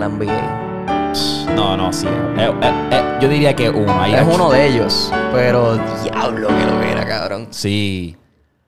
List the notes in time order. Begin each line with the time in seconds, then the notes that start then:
Already playing: D2 D3 E3 D4 F#4 A4 D5 F#5
0.27 A2 A4 F#5 A5
0.60 F#3
0.88 D2 G4 D5 G5
1.20 D3
1.47 E3 E4 A#4 E5
1.79 D3
2.05 A#2 D4 A#4 D5
2.35 G3
2.63 D2 A4 F#5 A5
2.92 D3 F#4 D5 F#5
3.24 E3
3.57 D3
3.87 A2 B4 F#5 B5
4.21 A3
4.50 D2 A4 E5 A5
4.83 G3
5.12 A3 F#4 C#5 F#5
5.47 G3
5.78 A2 E4 C#5 E5
6.16 A3
6.48 D2 A2 F#3 A3 D4 F#4 F#5